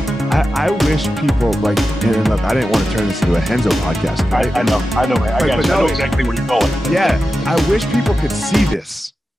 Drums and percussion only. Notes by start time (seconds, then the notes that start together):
0.07 closed hi-hat
0.20 closed hi-hat
0.32 kick, closed hi-hat
0.44 closed hi-hat
0.56 closed hi-hat
0.68 closed hi-hat
0.80 kick, snare, closed hi-hat
0.92 closed hi-hat
1.04 closed hi-hat
1.17 closed hi-hat
1.29 kick, closed hi-hat
1.41 closed hi-hat
1.53 closed hi-hat
1.65 closed hi-hat
1.77 kick, snare, closed hi-hat
1.89 closed hi-hat
2.01 closed hi-hat
2.13 closed hi-hat
2.25 kick, closed hi-hat
2.38 closed hi-hat
2.50 closed hi-hat
2.62 closed hi-hat
2.74 kick, snare, closed hi-hat
2.86 closed hi-hat
2.98 closed hi-hat
3.10 closed hi-hat
3.22 kick, closed hi-hat
3.34 closed hi-hat
3.46 closed hi-hat
3.58 closed hi-hat
3.71 kick, snare, closed hi-hat
3.83 closed hi-hat
3.95 closed hi-hat
4.07 closed hi-hat
4.19 kick, closed hi-hat
4.31 closed hi-hat
4.43 closed hi-hat
4.55 closed hi-hat
4.67 kick, snare, closed hi-hat
4.79 closed hi-hat
4.92 closed hi-hat
5.04 closed hi-hat
5.16 kick, closed hi-hat
5.28 closed hi-hat
5.40 closed hi-hat
5.52 closed hi-hat
5.64 kick, snare, closed hi-hat
5.76 closed hi-hat
5.88 closed hi-hat
6.00 closed hi-hat
6.12 kick, closed hi-hat
6.25 closed hi-hat
6.37 closed hi-hat
6.49 closed hi-hat
6.61 kick, snare, closed hi-hat
6.73 closed hi-hat
6.85 closed hi-hat
6.97 closed hi-hat
7.09 kick, closed hi-hat
7.21 closed hi-hat
7.33 closed hi-hat
7.46 closed hi-hat
7.58 kick, snare, closed hi-hat
7.70 closed hi-hat
7.82 closed hi-hat
7.94 closed hi-hat
8.06 kick, closed hi-hat
8.18 closed hi-hat
8.30 closed hi-hat
8.42 closed hi-hat
8.54 kick, snare, closed hi-hat
8.66 closed hi-hat